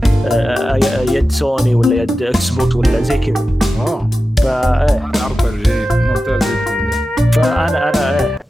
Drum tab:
HH |xxxxxxxxxxx|xxxxxxxxxxx|xxxxxxxxxxx|
SD |---oo----oo|---o-----o-|---o-o-o-o-|
BD |o----------|o-----o-o-o|o----------|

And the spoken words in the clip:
آه، آه، يد سوني ولا يد إكس بوكس ولا زي كذا. واو. فايه هذا عرض حلو جيد ممتاز جدا ده. فأنا أنا إيه.